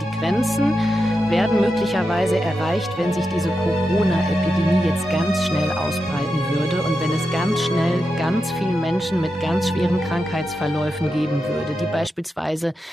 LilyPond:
<<
  \new Staff \with { instrumentName = "Violin section" } { \time 3/4 \key fis \minor \tempo 4 = 60 gis''2 fis''4 | \key cis \minor a''2 ees'''4 | cis'''2 gis''4 | a''4 g''4 dis''4 | }
  \new Staff \with { instrumentName = "Viola section" } { \time 3/4 \key fis \minor cis''4 b'4 a'8 cis''8 | \key cis \minor cis''8 b'8 cis''4 ees''8 c''8 | cis''4 gis'4 cis''8 b'8~ | b'4 bes'8 bes'8 bis'4 | }
  \new Staff \with { instrumentName = "Violin section" } { \time 3/4 \key fis \minor << { cis''4 e''4 d''8 cis''8 | \key cis \minor dis''2. | cis''2 b'4~ | b'4 bes'4 bis'4 | } \\ { cis''4 b'2 | a'4 fis'2 | gis'4 fis'8 e'8 gis'8 b'8~ | b'4 bes'4 fis'8 gis'8 | } >> }
  \new Staff \with { instrumentName = "Cello section" } { \clef bass \time 3/4 \key fis \minor a,2 gis,4 | \key cis \minor fis,2 ges,4 | e,2. | fis,4 g,4 gis,4 | }
  \new Staff \with { instrumentName = "Double bass section" } { \clef bass \time 3/4 \key fis \minor a,,2 gis,,4 | \key cis \minor fis,,2 ges,,4 | e,,2. | fis,,4 g,,4 gis,,4 | }
>>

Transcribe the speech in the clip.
Die Grenzen werden möglicherweise erreicht, wenn sich diese Corona-Epidemie jetzt ganz schnell ausbreiten würde und wenn es ganz schnell ganz viel Menschen mit ganz schweren Krankheitsverläufen geben würde, die beispielsweise